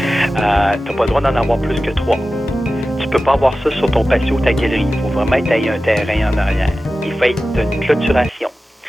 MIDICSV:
0, 0, Header, 1, 6, 480
1, 0, Start_track
1, 0, Key_signature, -3, "major"
1, 0, Tempo, 349854
1, 43, Time_signature, 4, 2, 24, 8
1, 11375, End_track
2, 0, Start_track
2, 0, Title_t, "Grand piano"
2, 0, Program_c, 0, 0
2, 49, Note_on_c, 0, 61, 57
2, 50, Note_on_c, 0, 49, 60
2, 52, Note_on_c, 0, 73, 63
2, 439, Note_off_c, 0, 61, 0
2, 441, Note_off_c, 0, 49, 0
2, 442, Note_off_c, 0, 73, 0
2, 522, Note_on_c, 0, 53, 50
2, 532, Note_on_c, 0, 65, 53
2, 538, Note_on_c, 0, 68, 58
2, 719, Note_off_c, 0, 53, 0
2, 725, Note_off_c, 0, 65, 0
2, 728, Note_off_c, 0, 68, 0
2, 765, Note_on_c, 0, 49, 62
2, 772, Note_on_c, 0, 61, 67
2, 777, Note_on_c, 0, 73, 64
2, 1157, Note_off_c, 0, 49, 0
2, 1161, Note_off_c, 0, 61, 0
2, 1165, Note_off_c, 0, 73, 0
2, 1263, Note_on_c, 0, 55, 58
2, 1266, Note_on_c, 0, 67, 58
2, 1269, Note_on_c, 0, 70, 60
2, 1648, Note_off_c, 0, 55, 0
2, 1650, Note_off_c, 0, 67, 0
2, 1651, Note_off_c, 0, 70, 0
2, 1738, Note_on_c, 0, 48, 69
2, 1745, Note_on_c, 0, 60, 61
2, 1750, Note_on_c, 0, 72, 75
2, 2125, Note_off_c, 0, 48, 0
2, 2129, Note_off_c, 0, 60, 0
2, 2132, Note_off_c, 0, 72, 0
2, 2211, Note_on_c, 0, 51, 59
2, 2213, Note_on_c, 0, 63, 65
2, 2215, Note_on_c, 0, 65, 58
2, 2601, Note_off_c, 0, 51, 0
2, 2602, Note_off_c, 0, 63, 0
2, 2603, Note_off_c, 0, 65, 0
2, 2697, Note_on_c, 0, 48, 59
2, 2701, Note_on_c, 0, 72, 67
2, 2704, Note_on_c, 0, 60, 71
2, 3084, Note_off_c, 0, 48, 0
2, 3087, Note_off_c, 0, 72, 0
2, 3088, Note_off_c, 0, 60, 0
2, 3177, Note_on_c, 0, 48, 62
2, 3177, Note_on_c, 0, 60, 70
2, 3189, Note_on_c, 0, 72, 73
2, 3564, Note_off_c, 0, 48, 0
2, 3564, Note_off_c, 0, 60, 0
2, 3571, Note_off_c, 0, 72, 0
2, 3649, Note_on_c, 0, 60, 70
2, 3650, Note_on_c, 0, 48, 74
2, 3654, Note_on_c, 0, 72, 65
2, 3843, Note_off_c, 0, 60, 0
2, 3844, Note_off_c, 0, 48, 0
2, 3846, Note_off_c, 0, 72, 0
2, 3883, Note_on_c, 0, 48, 57
2, 3896, Note_on_c, 0, 72, 55
2, 3899, Note_on_c, 0, 60, 53
2, 4276, Note_off_c, 0, 48, 0
2, 4284, Note_off_c, 0, 72, 0
2, 4285, Note_off_c, 0, 60, 0
2, 4365, Note_on_c, 0, 53, 53
2, 4376, Note_on_c, 0, 68, 52
2, 4378, Note_on_c, 0, 65, 57
2, 4560, Note_off_c, 0, 53, 0
2, 4567, Note_off_c, 0, 68, 0
2, 4568, Note_off_c, 0, 65, 0
2, 4605, Note_on_c, 0, 47, 60
2, 4612, Note_on_c, 0, 59, 64
2, 4614, Note_on_c, 0, 71, 59
2, 4997, Note_off_c, 0, 47, 0
2, 5001, Note_off_c, 0, 59, 0
2, 5002, Note_off_c, 0, 71, 0
2, 5088, Note_on_c, 0, 50, 59
2, 5095, Note_on_c, 0, 62, 57
2, 5096, Note_on_c, 0, 65, 57
2, 5479, Note_off_c, 0, 50, 0
2, 5483, Note_off_c, 0, 62, 0
2, 5484, Note_off_c, 0, 65, 0
2, 5571, Note_on_c, 0, 48, 71
2, 5580, Note_on_c, 0, 60, 64
2, 5583, Note_on_c, 0, 72, 59
2, 5961, Note_off_c, 0, 48, 0
2, 5966, Note_off_c, 0, 60, 0
2, 5968, Note_off_c, 0, 72, 0
2, 6042, Note_on_c, 0, 51, 66
2, 6047, Note_on_c, 0, 63, 57
2, 6051, Note_on_c, 0, 67, 63
2, 6436, Note_off_c, 0, 51, 0
2, 6438, Note_off_c, 0, 63, 0
2, 6441, Note_off_c, 0, 67, 0
2, 6532, Note_on_c, 0, 48, 73
2, 6535, Note_on_c, 0, 72, 66
2, 6537, Note_on_c, 0, 60, 69
2, 6922, Note_off_c, 0, 48, 0
2, 6923, Note_off_c, 0, 72, 0
2, 6924, Note_off_c, 0, 60, 0
2, 7009, Note_on_c, 0, 48, 71
2, 7016, Note_on_c, 0, 60, 63
2, 7017, Note_on_c, 0, 72, 70
2, 7400, Note_off_c, 0, 48, 0
2, 7404, Note_off_c, 0, 60, 0
2, 7404, Note_off_c, 0, 72, 0
2, 7486, Note_on_c, 0, 48, 69
2, 7486, Note_on_c, 0, 60, 68
2, 7493, Note_on_c, 0, 72, 72
2, 7681, Note_off_c, 0, 48, 0
2, 7681, Note_off_c, 0, 60, 0
2, 7685, Note_off_c, 0, 72, 0
2, 7736, Note_on_c, 0, 48, 58
2, 7743, Note_on_c, 0, 60, 60
2, 7745, Note_on_c, 0, 72, 51
2, 8124, Note_off_c, 0, 48, 0
2, 8128, Note_off_c, 0, 60, 0
2, 8129, Note_off_c, 0, 72, 0
2, 8211, Note_on_c, 0, 63, 55
2, 8214, Note_on_c, 0, 51, 55
2, 8221, Note_on_c, 0, 65, 51
2, 8404, Note_off_c, 0, 63, 0
2, 8406, Note_off_c, 0, 51, 0
2, 8410, Note_off_c, 0, 65, 0
2, 8457, Note_on_c, 0, 46, 65
2, 8459, Note_on_c, 0, 70, 67
2, 8464, Note_on_c, 0, 58, 67
2, 8844, Note_off_c, 0, 46, 0
2, 8845, Note_off_c, 0, 70, 0
2, 8848, Note_off_c, 0, 58, 0
2, 8916, Note_on_c, 0, 50, 64
2, 8925, Note_on_c, 0, 62, 66
2, 8926, Note_on_c, 0, 65, 65
2, 9312, Note_off_c, 0, 50, 0
2, 9317, Note_off_c, 0, 62, 0
2, 9318, Note_off_c, 0, 65, 0
2, 9393, Note_on_c, 0, 51, 65
2, 9399, Note_on_c, 0, 63, 64
2, 9408, Note_on_c, 0, 75, 73
2, 9790, Note_off_c, 0, 51, 0
2, 9793, Note_off_c, 0, 63, 0
2, 9799, Note_off_c, 0, 75, 0
2, 9886, Note_on_c, 0, 67, 58
2, 9887, Note_on_c, 0, 55, 59
2, 9890, Note_on_c, 0, 70, 59
2, 10277, Note_off_c, 0, 67, 0
2, 10278, Note_off_c, 0, 55, 0
2, 10280, Note_off_c, 0, 70, 0
2, 10360, Note_on_c, 0, 51, 72
2, 10361, Note_on_c, 0, 63, 68
2, 10366, Note_on_c, 0, 75, 72
2, 10754, Note_off_c, 0, 51, 0
2, 10754, Note_off_c, 0, 63, 0
2, 10757, Note_off_c, 0, 75, 0
2, 10833, Note_on_c, 0, 51, 67
2, 10840, Note_on_c, 0, 63, 72
2, 10846, Note_on_c, 0, 75, 68
2, 11229, Note_off_c, 0, 51, 0
2, 11234, Note_off_c, 0, 63, 0
2, 11237, Note_off_c, 0, 75, 0
2, 11321, Note_on_c, 0, 51, 70
2, 11323, Note_on_c, 0, 63, 62
2, 11375, Note_off_c, 0, 51, 0
2, 11375, Note_off_c, 0, 63, 0
2, 11375, End_track
3, 0, Start_track
3, 0, Title_t, "French horn"
3, 0, Program_c, 1, 60
3, 0, Note_on_c, 1, 53, 69
3, 1200, Note_off_c, 1, 53, 0
3, 1744, Note_on_c, 1, 55, 66
3, 2638, Note_off_c, 1, 55, 0
3, 2939, Note_on_c, 1, 56, 78
3, 3425, Note_on_c, 1, 58, 82
3, 3446, Note_off_c, 1, 56, 0
3, 3668, Note_on_c, 1, 56, 69
3, 3688, Note_off_c, 1, 58, 0
3, 3895, Note_off_c, 1, 56, 0
3, 3901, Note_on_c, 1, 60, 89
3, 4339, Note_off_c, 1, 60, 0
3, 5171, Note_on_c, 1, 59, 72
3, 5815, Note_on_c, 1, 60, 81
3, 5835, Note_off_c, 1, 59, 0
3, 6299, Note_on_c, 1, 62, 81
3, 6320, Note_off_c, 1, 60, 0
3, 6758, Note_off_c, 1, 62, 0
3, 6766, Note_on_c, 1, 60, 89
3, 7254, Note_on_c, 1, 65, 83
3, 7274, Note_off_c, 1, 60, 0
3, 7481, Note_off_c, 1, 65, 0
3, 7489, Note_on_c, 1, 63, 71
3, 7932, Note_off_c, 1, 63, 0
3, 9433, Note_on_c, 1, 55, 71
3, 9864, Note_off_c, 1, 55, 0
3, 10138, Note_on_c, 1, 58, 87
3, 10390, Note_on_c, 1, 56, 73
3, 10410, Note_off_c, 1, 58, 0
3, 10615, Note_off_c, 1, 56, 0
3, 10627, Note_on_c, 1, 55, 75
3, 10729, Note_off_c, 1, 55, 0
3, 10869, Note_on_c, 1, 58, 78
3, 11360, Note_off_c, 1, 58, 0
3, 11375, End_track
4, 0, Start_track
4, 0, Title_t, "Trombone"
4, 0, Program_c, 2, 57
4, 0, Note_on_c, 2, 49, 63
4, 1187, Note_off_c, 2, 49, 0
4, 1747, Note_on_c, 2, 51, 58
4, 2639, Note_off_c, 2, 51, 0
4, 2946, Note_on_c, 2, 53, 66
4, 3417, Note_off_c, 2, 53, 0
4, 3417, Note_on_c, 2, 53, 66
4, 3659, Note_off_c, 2, 53, 0
4, 3659, Note_on_c, 2, 53, 62
4, 3882, Note_off_c, 2, 53, 0
4, 3891, Note_on_c, 2, 56, 75
4, 4333, Note_off_c, 2, 56, 0
4, 5147, Note_on_c, 2, 55, 61
4, 5790, Note_off_c, 2, 55, 0
4, 5790, Note_on_c, 2, 55, 63
4, 6270, Note_on_c, 2, 58, 61
4, 6291, Note_off_c, 2, 55, 0
4, 6752, Note_off_c, 2, 58, 0
4, 6760, Note_on_c, 2, 55, 64
4, 7235, Note_on_c, 2, 60, 70
4, 7256, Note_off_c, 2, 55, 0
4, 7479, Note_off_c, 2, 60, 0
4, 7497, Note_on_c, 2, 60, 65
4, 7936, Note_off_c, 2, 60, 0
4, 9421, Note_on_c, 2, 51, 64
4, 9858, Note_off_c, 2, 51, 0
4, 10150, Note_on_c, 2, 55, 67
4, 10369, Note_on_c, 2, 53, 65
4, 10390, Note_off_c, 2, 55, 0
4, 10599, Note_off_c, 2, 53, 0
4, 10607, Note_on_c, 2, 51, 62
4, 10714, Note_off_c, 2, 51, 0
4, 10839, Note_on_c, 2, 55, 79
4, 11318, Note_on_c, 2, 50, 66
4, 11339, Note_off_c, 2, 55, 0
4, 11375, Note_off_c, 2, 50, 0
4, 11375, End_track
5, 0, Start_track
5, 0, Title_t, "Upright bass"
5, 0, Program_c, 3, 32
5, 0, Note_on_c, 3, 34, 76
5, 674, Note_off_c, 3, 34, 0
5, 755, Note_on_c, 3, 39, 84
5, 1428, Note_off_c, 3, 39, 0
5, 1478, Note_on_c, 3, 32, 84
5, 2601, Note_off_c, 3, 32, 0
5, 2686, Note_on_c, 3, 39, 83
5, 3354, Note_off_c, 3, 39, 0
5, 3402, Note_on_c, 3, 38, 77
5, 4523, Note_off_c, 3, 38, 0
5, 4586, Note_on_c, 3, 31, 82
5, 5263, Note_off_c, 3, 31, 0
5, 5313, Note_on_c, 3, 36, 71
5, 6438, Note_off_c, 3, 36, 0
5, 6520, Note_on_c, 3, 36, 73
5, 7190, Note_off_c, 3, 36, 0
5, 7234, Note_on_c, 3, 41, 77
5, 8359, Note_off_c, 3, 41, 0
5, 8437, Note_on_c, 3, 34, 83
5, 9109, Note_off_c, 3, 34, 0
5, 9153, Note_on_c, 3, 39, 78
5, 10278, Note_off_c, 3, 39, 0
5, 10353, Note_on_c, 3, 34, 85
5, 11026, Note_off_c, 3, 34, 0
5, 11081, Note_on_c, 3, 39, 75
5, 11375, Note_off_c, 3, 39, 0
5, 11375, End_track
6, 0, Start_track
6, 0, Title_t, "Drums"
6, 43, Note_on_c, 9, 63, 27
6, 44, Note_on_c, 9, 60, 56
6, 181, Note_off_c, 9, 63, 0
6, 182, Note_off_c, 9, 60, 0
6, 282, Note_on_c, 9, 63, 29
6, 298, Note_on_c, 9, 60, 26
6, 419, Note_off_c, 9, 63, 0
6, 435, Note_off_c, 9, 60, 0
6, 516, Note_on_c, 9, 75, 56
6, 527, Note_on_c, 9, 63, 76
6, 528, Note_on_c, 9, 60, 47
6, 654, Note_off_c, 9, 75, 0
6, 664, Note_off_c, 9, 63, 0
6, 665, Note_off_c, 9, 60, 0
6, 763, Note_on_c, 9, 63, 31
6, 777, Note_on_c, 9, 60, 27
6, 900, Note_off_c, 9, 63, 0
6, 914, Note_off_c, 9, 60, 0
6, 1006, Note_on_c, 9, 60, 62
6, 1007, Note_on_c, 9, 63, 27
6, 1143, Note_off_c, 9, 60, 0
6, 1144, Note_off_c, 9, 63, 0
6, 1233, Note_on_c, 9, 63, 31
6, 1236, Note_on_c, 9, 75, 55
6, 1242, Note_on_c, 9, 60, 29
6, 1370, Note_off_c, 9, 63, 0
6, 1373, Note_off_c, 9, 75, 0
6, 1379, Note_off_c, 9, 60, 0
6, 1475, Note_on_c, 9, 63, 72
6, 1478, Note_on_c, 9, 60, 61
6, 1478, Note_on_c, 9, 61, 75
6, 1612, Note_off_c, 9, 63, 0
6, 1615, Note_off_c, 9, 60, 0
6, 1615, Note_off_c, 9, 61, 0
6, 1720, Note_on_c, 9, 63, 66
6, 1857, Note_off_c, 9, 63, 0
6, 1960, Note_on_c, 9, 63, 30
6, 1960, Note_on_c, 9, 75, 49
6, 1965, Note_on_c, 9, 60, 57
6, 2097, Note_off_c, 9, 63, 0
6, 2097, Note_off_c, 9, 75, 0
6, 2102, Note_off_c, 9, 60, 0
6, 2198, Note_on_c, 9, 63, 31
6, 2335, Note_off_c, 9, 63, 0
6, 2430, Note_on_c, 9, 63, 86
6, 2440, Note_on_c, 9, 60, 47
6, 2567, Note_off_c, 9, 63, 0
6, 2578, Note_off_c, 9, 60, 0
6, 2674, Note_on_c, 9, 63, 31
6, 2812, Note_off_c, 9, 63, 0
6, 2917, Note_on_c, 9, 60, 62
6, 2922, Note_on_c, 9, 75, 56
6, 2923, Note_on_c, 9, 63, 28
6, 3054, Note_off_c, 9, 60, 0
6, 3060, Note_off_c, 9, 63, 0
6, 3060, Note_off_c, 9, 75, 0
6, 3169, Note_on_c, 9, 63, 26
6, 3306, Note_off_c, 9, 63, 0
6, 3405, Note_on_c, 9, 60, 55
6, 3405, Note_on_c, 9, 61, 72
6, 3411, Note_on_c, 9, 63, 29
6, 3542, Note_off_c, 9, 60, 0
6, 3542, Note_off_c, 9, 61, 0
6, 3548, Note_off_c, 9, 63, 0
6, 3647, Note_on_c, 9, 75, 55
6, 3649, Note_on_c, 9, 63, 75
6, 3784, Note_off_c, 9, 75, 0
6, 3786, Note_off_c, 9, 63, 0
6, 3880, Note_on_c, 9, 63, 32
6, 3883, Note_on_c, 9, 60, 54
6, 4017, Note_off_c, 9, 63, 0
6, 4020, Note_off_c, 9, 60, 0
6, 4116, Note_on_c, 9, 60, 29
6, 4120, Note_on_c, 9, 63, 26
6, 4254, Note_off_c, 9, 60, 0
6, 4257, Note_off_c, 9, 63, 0
6, 4357, Note_on_c, 9, 60, 49
6, 4362, Note_on_c, 9, 63, 82
6, 4367, Note_on_c, 9, 75, 49
6, 4494, Note_off_c, 9, 60, 0
6, 4499, Note_off_c, 9, 63, 0
6, 4504, Note_off_c, 9, 75, 0
6, 4595, Note_on_c, 9, 60, 30
6, 4610, Note_on_c, 9, 63, 31
6, 4732, Note_off_c, 9, 60, 0
6, 4747, Note_off_c, 9, 63, 0
6, 4837, Note_on_c, 9, 60, 60
6, 4839, Note_on_c, 9, 63, 25
6, 4974, Note_off_c, 9, 60, 0
6, 4977, Note_off_c, 9, 63, 0
6, 5085, Note_on_c, 9, 63, 30
6, 5089, Note_on_c, 9, 60, 30
6, 5090, Note_on_c, 9, 75, 60
6, 5222, Note_off_c, 9, 63, 0
6, 5226, Note_off_c, 9, 60, 0
6, 5227, Note_off_c, 9, 75, 0
6, 5321, Note_on_c, 9, 60, 57
6, 5321, Note_on_c, 9, 61, 70
6, 5324, Note_on_c, 9, 63, 68
6, 5459, Note_off_c, 9, 60, 0
6, 5459, Note_off_c, 9, 61, 0
6, 5461, Note_off_c, 9, 63, 0
6, 5562, Note_on_c, 9, 63, 70
6, 5699, Note_off_c, 9, 63, 0
6, 5799, Note_on_c, 9, 60, 50
6, 5804, Note_on_c, 9, 75, 47
6, 5807, Note_on_c, 9, 63, 32
6, 5936, Note_off_c, 9, 60, 0
6, 5942, Note_off_c, 9, 75, 0
6, 5944, Note_off_c, 9, 63, 0
6, 6049, Note_on_c, 9, 63, 29
6, 6187, Note_off_c, 9, 63, 0
6, 6275, Note_on_c, 9, 60, 47
6, 6278, Note_on_c, 9, 63, 79
6, 6412, Note_off_c, 9, 60, 0
6, 6415, Note_off_c, 9, 63, 0
6, 6532, Note_on_c, 9, 63, 29
6, 6669, Note_off_c, 9, 63, 0
6, 6758, Note_on_c, 9, 60, 54
6, 6765, Note_on_c, 9, 63, 25
6, 6766, Note_on_c, 9, 75, 62
6, 6895, Note_off_c, 9, 60, 0
6, 6903, Note_off_c, 9, 63, 0
6, 6903, Note_off_c, 9, 75, 0
6, 7011, Note_on_c, 9, 63, 28
6, 7148, Note_off_c, 9, 63, 0
6, 7241, Note_on_c, 9, 60, 59
6, 7241, Note_on_c, 9, 61, 67
6, 7251, Note_on_c, 9, 63, 29
6, 7378, Note_off_c, 9, 60, 0
6, 7378, Note_off_c, 9, 61, 0
6, 7388, Note_off_c, 9, 63, 0
6, 7484, Note_on_c, 9, 63, 70
6, 7485, Note_on_c, 9, 75, 60
6, 7621, Note_off_c, 9, 63, 0
6, 7622, Note_off_c, 9, 75, 0
6, 7717, Note_on_c, 9, 63, 30
6, 7730, Note_on_c, 9, 60, 58
6, 7854, Note_off_c, 9, 63, 0
6, 7867, Note_off_c, 9, 60, 0
6, 7960, Note_on_c, 9, 63, 29
6, 7967, Note_on_c, 9, 60, 27
6, 8098, Note_off_c, 9, 63, 0
6, 8104, Note_off_c, 9, 60, 0
6, 8191, Note_on_c, 9, 63, 83
6, 8202, Note_on_c, 9, 75, 56
6, 8206, Note_on_c, 9, 60, 45
6, 8328, Note_off_c, 9, 63, 0
6, 8339, Note_off_c, 9, 75, 0
6, 8343, Note_off_c, 9, 60, 0
6, 8442, Note_on_c, 9, 63, 28
6, 8455, Note_on_c, 9, 60, 28
6, 8579, Note_off_c, 9, 63, 0
6, 8592, Note_off_c, 9, 60, 0
6, 8684, Note_on_c, 9, 60, 65
6, 8684, Note_on_c, 9, 63, 28
6, 8821, Note_off_c, 9, 60, 0
6, 8821, Note_off_c, 9, 63, 0
6, 8917, Note_on_c, 9, 75, 56
6, 8919, Note_on_c, 9, 63, 27
6, 8920, Note_on_c, 9, 60, 28
6, 9054, Note_off_c, 9, 75, 0
6, 9056, Note_off_c, 9, 63, 0
6, 9058, Note_off_c, 9, 60, 0
6, 9158, Note_on_c, 9, 60, 57
6, 9158, Note_on_c, 9, 61, 71
6, 9159, Note_on_c, 9, 63, 67
6, 9295, Note_off_c, 9, 60, 0
6, 9295, Note_off_c, 9, 61, 0
6, 9297, Note_off_c, 9, 63, 0
6, 9400, Note_on_c, 9, 63, 72
6, 9537, Note_off_c, 9, 63, 0
6, 9634, Note_on_c, 9, 60, 58
6, 9641, Note_on_c, 9, 75, 51
6, 9646, Note_on_c, 9, 63, 28
6, 9772, Note_off_c, 9, 60, 0
6, 9778, Note_off_c, 9, 75, 0
6, 9783, Note_off_c, 9, 63, 0
6, 9876, Note_on_c, 9, 63, 29
6, 10013, Note_off_c, 9, 63, 0
6, 10114, Note_on_c, 9, 63, 91
6, 10115, Note_on_c, 9, 60, 55
6, 10251, Note_off_c, 9, 63, 0
6, 10252, Note_off_c, 9, 60, 0
6, 10352, Note_on_c, 9, 63, 34
6, 10489, Note_off_c, 9, 63, 0
6, 10594, Note_on_c, 9, 60, 54
6, 10594, Note_on_c, 9, 75, 65
6, 10596, Note_on_c, 9, 63, 26
6, 10731, Note_off_c, 9, 75, 0
6, 10732, Note_off_c, 9, 60, 0
6, 10733, Note_off_c, 9, 63, 0
6, 10833, Note_on_c, 9, 63, 31
6, 10970, Note_off_c, 9, 63, 0
6, 11071, Note_on_c, 9, 63, 29
6, 11076, Note_on_c, 9, 60, 57
6, 11076, Note_on_c, 9, 61, 78
6, 11209, Note_off_c, 9, 63, 0
6, 11213, Note_off_c, 9, 60, 0
6, 11213, Note_off_c, 9, 61, 0
6, 11313, Note_on_c, 9, 75, 61
6, 11317, Note_on_c, 9, 63, 72
6, 11375, Note_off_c, 9, 63, 0
6, 11375, Note_off_c, 9, 75, 0
6, 11375, End_track
0, 0, End_of_file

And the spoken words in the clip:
Euh, tu n'as pas le droit d'en avoir plus que trois. Tu peux pas avoir ça sur ton patio ou ta galerie. Il faut vraiment que tu un terrain en arrière. Il faut être une clôturation.